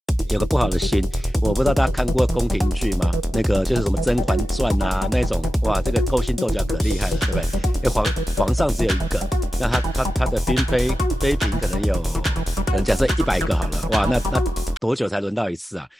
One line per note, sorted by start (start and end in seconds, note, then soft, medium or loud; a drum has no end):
0.09 kick loud
0.09 closed hi-hat medium
0.19 0.26 E1 medium
0.19 0.22 E3 medium
0.19 closed hi-hat medium
0.30 0.37 E1 loud
0.30 closed hi-hat medium
0.40 0.47 E1 medium
0.40 0.45 E3 medium
0.40 closed hi-hat medium
0.51 kick loud
0.51 closed hi-hat medium
0.61 0.68 E1 medium
0.61 0.68 E3 medium
0.61 closed hi-hat soft
0.72 0.79 E1 loud
0.72 closed hi-hat medium
0.82 0.89 E1 medium
0.82 0.87 G3 medium
0.82 closed hi-hat medium
0.93 1.05 F#4 loud
0.93 kick loud
0.93 closed hi-hat medium
1.03 1.10 E1 medium
1.03 1.06 B3 medium
1.03 closed hi-hat medium
1.14 1.21 E1 loud
1.14 closed hi-hat medium
1.24 1.31 E1 medium
1.24 closed hi-hat medium
1.35 1.39 E3 medium
1.35 kick loud
1.35 closed hi-hat medium
1.45 1.52 E1 medium
1.45 1.52 E3 medium
1.45 closed hi-hat medium
1.55 1.63 E1 medium
1.55 closed hi-hat medium
1.66 1.73 E1 medium
1.66 1.71 G3 medium
1.66 closed hi-hat medium
1.76 kick loud
1.76 closed hi-hat medium
1.87 1.94 E1 medium
1.87 1.90 E3 medium
1.87 closed hi-hat medium
1.97 2.05 E1 loud
1.97 closed hi-hat medium
2.08 2.15 E1 medium
2.08 2.13 E3 medium
2.08 closed hi-hat medium
2.18 kick loud
2.18 closed hi-hat medium
2.29 2.36 E1 medium
2.29 2.36 E3 medium
2.29 closed hi-hat medium
2.39 2.47 E1 loud
2.39 closed hi-hat medium
2.50 2.57 E1 medium
2.50 2.55 G3 medium
2.50 closed hi-hat medium
2.60 2.72 F#4 loud
2.60 kick loud
2.60 closed hi-hat medium
2.71 2.78 E1 medium
2.71 2.74 B3 medium
2.71 closed hi-hat medium
2.81 2.89 E1 loud
2.81 closed hi-hat medium
2.92 2.99 E1 medium
2.92 closed hi-hat medium
3.02 3.07 E3 medium
3.02 kick loud
3.02 closed hi-hat medium
3.13 3.20 E1 medium
3.13 3.20 E3 medium
3.13 closed hi-hat medium
3.23 3.31 E1 loud
3.23 closed hi-hat medium
3.34 3.41 E1 medium
3.34 3.39 G3 medium
3.34 closed hi-hat medium
3.44 kick loud
3.44 closed hi-hat medium
3.55 3.62 E1 medium
3.55 3.58 E3 medium
3.55 closed hi-hat medium
3.65 3.73 E1 loud
3.65 closed hi-hat medium
3.76 3.83 E1 medium
3.76 3.81 E3 medium
3.76 closed hi-hat soft
3.86 kick loud
3.86 closed hi-hat medium
3.97 4.04 E1 medium
3.97 4.04 E3 medium
3.97 closed hi-hat soft
4.07 4.15 E1 loud
4.07 closed hi-hat medium
4.18 4.25 E1 medium
4.18 4.22 G3 medium
4.18 closed hi-hat soft
4.28 4.40 F#4 loud
4.28 kick loud
4.28 closed hi-hat medium
4.39 4.46 E1 medium
4.39 4.42 B3 medium
4.39 closed hi-hat medium
4.49 4.57 E1 loud
4.49 closed hi-hat medium
4.60 4.67 E1 medium
4.60 closed hi-hat soft
4.70 4.75 E3 medium
4.70 kick loud
4.70 closed hi-hat medium
4.81 4.88 E1 medium
4.81 4.88 E3 medium
4.81 closed hi-hat medium
4.91 4.98 E1 loud
4.91 closed hi-hat medium
5.02 5.09 E1 medium
5.02 5.06 G3 medium
5.02 closed hi-hat soft
5.12 kick loud
5.12 closed hi-hat medium
5.23 5.30 E1 medium
5.23 5.25 E3 medium
5.23 closed hi-hat soft
5.33 5.40 E1 loud
5.33 closed hi-hat medium
5.44 5.51 E1 medium
5.44 5.48 E3 medium
5.44 closed hi-hat soft
5.54 kick loud
5.54 closed hi-hat medium
5.65 5.72 E1 medium
5.65 5.72 E3 medium
5.65 closed hi-hat soft
5.75 5.82 E1 loud
5.75 closed hi-hat medium
5.86 5.93 E1 medium
5.86 5.90 G3 medium
5.86 closed hi-hat soft
5.96 6.08 F#4 loud
5.96 kick loud
5.96 closed hi-hat medium
6.07 6.14 E1 medium
6.07 6.09 B3 medium
6.07 closed hi-hat soft
6.17 6.24 E1 loud
6.17 closed hi-hat medium
6.28 6.35 E1 medium
6.28 closed hi-hat soft
6.38 6.43 F#3 medium
6.38 closed hi-hat medium
6.48 6.56 E1 medium
6.48 6.53 E3 medium
6.48 closed hi-hat soft
6.59 6.66 E1 loud
6.59 closed hi-hat medium
6.69 6.77 E1 medium
6.69 6.74 E3 loud
6.69 closed hi-hat soft
6.80 kick loud
6.80 closed hi-hat medium
6.80 crash loud
6.90 6.98 E1 medium
6.90 6.93 E3 medium
6.90 closed hi-hat medium
7.01 7.08 E1 loud
7.01 open hi-hat loud
7.11 7.19 E1 medium
7.11 7.16 E3 medium
7.11 closed hi-hat medium
7.22 kick loud
7.22 clap loud
7.22 closed hi-hat medium
7.32 7.40 E1 medium
7.32 7.40 E3 medium
7.32 closed hi-hat medium
7.43 7.50 E1 loud
7.43 open hi-hat medium
7.53 7.61 E1 medium
7.53 7.58 G3 medium
7.53 closed hi-hat medium
7.64 7.76 F#4 loud
7.64 kick loud
7.64 closed hi-hat medium
7.74 7.82 E1 medium
7.74 7.77 B3 medium
7.74 closed hi-hat medium
7.85 7.92 E1 loud
7.85 open hi-hat loud
7.95 8.03 E1 medium
7.95 closed hi-hat medium
8.06 8.11 E3 medium
8.06 kick loud
8.06 clap loud
8.06 closed hi-hat medium
8.16 8.24 E1 medium
8.16 8.23 E3 medium
8.16 closed hi-hat medium
8.27 8.34 E1 loud
8.27 open hi-hat medium
8.37 8.45 E1 medium
8.37 8.42 G3 medium
8.37 closed hi-hat medium
8.48 kick loud
8.48 closed hi-hat medium
8.58 8.66 E1 medium
8.58 8.61 E3 medium
8.58 closed hi-hat medium
8.69 8.76 E1 loud
8.69 open hi-hat loud
8.79 8.87 E1 medium
8.79 8.84 E3 medium
8.79 closed hi-hat medium
8.90 kick loud
8.90 clap loud
8.90 closed hi-hat medium
9.00 9.08 E1 medium
9.00 9.07 E3 medium
9.00 closed hi-hat medium
9.11 9.18 E1 loud
9.11 open hi-hat loud
9.21 9.29 E1 medium
9.21 9.26 G3 medium
9.21 closed hi-hat medium
9.32 9.44 F#4 loud
9.32 kick loud
9.32 closed hi-hat medium
9.42 9.50 E1 medium
9.42 9.45 B3 medium
9.42 closed hi-hat medium
9.53 9.60 E1 loud
9.53 open hi-hat loud
9.63 9.71 E1 medium
9.63 closed hi-hat medium
9.74 9.78 E3 medium
9.74 kick loud
9.74 clap loud
9.74 closed hi-hat medium
9.84 9.92 E1 medium
9.84 9.91 E3 medium
9.84 closed hi-hat medium
9.95 10.02 E1 loud
9.95 open hi-hat medium
10.05 10.12 E1 medium
10.05 10.10 G3 medium
10.05 closed hi-hat medium
10.16 kick loud
10.16 closed hi-hat medium
10.26 10.33 E1 medium
10.26 10.29 E3 medium
10.26 closed hi-hat soft
10.37 10.44 E1 loud
10.37 open hi-hat loud
10.47 10.54 E1 medium
10.47 10.52 E3 medium
10.47 closed hi-hat medium
10.58 kick loud
10.58 clap loud
10.58 closed hi-hat medium
10.68 10.75 E1 medium
10.68 10.75 E3 medium
10.68 closed hi-hat soft
10.79 10.86 E1 loud
10.79 open hi-hat loud
10.89 10.96 E1 medium
10.89 10.94 G3 medium
10.89 closed hi-hat medium
11.00 11.12 F#4 loud
11.00 kick loud
11.00 closed hi-hat medium
11.10 11.17 E1 medium
11.10 11.13 B3 medium
11.10 closed hi-hat soft
11.21 11.28 E1 loud
11.21 open hi-hat loud
11.31 11.38 E1 medium
11.31 closed hi-hat medium
11.41 11.46 E3 medium
11.41 kick loud
11.41 clap loud
11.41 closed hi-hat medium
11.52 11.59 E1 medium
11.52 11.59 E3 medium
11.52 closed hi-hat medium
11.62 11.70 E1 loud
11.62 open hi-hat medium
11.73 11.80 E1 medium
11.73 11.78 G3 medium
11.73 closed hi-hat medium
11.83 kick loud
11.83 closed hi-hat medium
11.94 12.01 E1 medium
11.94 11.97 E3 medium
11.94 closed hi-hat soft
12.04 12.12 E1 loud
12.04 open hi-hat loud
12.15 12.22 E1 medium
12.15 12.20 E3 medium
12.15 closed hi-hat soft
12.25 kick loud
12.25 clap loud
12.25 closed hi-hat medium
12.36 12.43 E1 medium
12.36 12.43 E3 medium
12.36 closed hi-hat soft
12.46 12.54 E1 loud
12.46 open hi-hat medium
12.57 12.64 E1 medium
12.57 12.62 G3 medium
12.57 closed hi-hat soft
12.67 12.79 F#4 loud
12.67 kick loud
12.67 closed hi-hat medium
12.78 12.85 E1 medium
12.78 12.81 B3 medium
12.78 closed hi-hat soft
12.88 12.96 E1 loud
12.88 open hi-hat loud
12.99 13.06 E1 medium
12.99 closed hi-hat soft
13.09 13.14 F#3 medium
13.09 kick loud
13.09 clap loud
13.09 closed hi-hat medium
13.20 13.27 E1 medium
13.20 13.25 E3 medium
13.20 closed hi-hat medium
13.30 13.38 E1 loud
13.30 open hi-hat medium
13.41 13.48 E1 medium
13.41 13.46 E3 loud
13.41 closed hi-hat soft
13.51 kick loud
13.51 closed hi-hat medium
13.62 13.69 E1 medium
13.62 13.65 E3 medium
13.62 closed hi-hat medium
13.72 13.80 E1 loud
13.72 open hi-hat loud
13.83 13.90 E1 medium
13.83 13.88 E3 medium
13.83 closed hi-hat soft
13.93 kick loud
13.93 clap loud
13.93 closed hi-hat medium
14.04 14.11 E1 medium
14.04 14.11 E3 medium
14.04 closed hi-hat soft
14.14 14.22 E1 loud
14.14 open hi-hat medium
14.25 14.32 E1 medium
14.25 14.29 G3 medium
14.25 closed hi-hat soft
14.35 14.47 F#4 loud
14.35 kick loud
14.35 closed hi-hat medium
14.46 14.53 E1 medium
14.46 14.49 B3 medium
14.46 closed hi-hat medium
14.56 14.64 E1 loud
14.56 open hi-hat loud
14.67 14.74 E1 medium
14.67 closed hi-hat medium